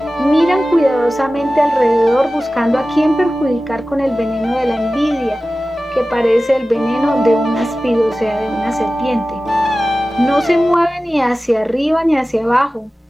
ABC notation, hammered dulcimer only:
X:1
M:2/4
L:1/8
Q:1/4=89
K:none
V:1 name="Hammered dulcimer" clef=bass
D,4 | A,,4 | D,4 | E,4 |
E,4 | D,4 | G, D G2 | A,,4 |]